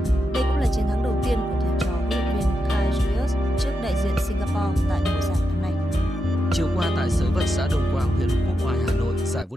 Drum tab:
SH |xxx-x-xx|xxx-x-xx|xxx-x-xx|xxxxxxxx|
SD |------r-|------r-|------r-|------r-|
T2 |o-------|o-------|o-------|o--o----|
BD |o-o-o-o-|o-o-o-o-|o-o-o-o-|o-o-o-o-|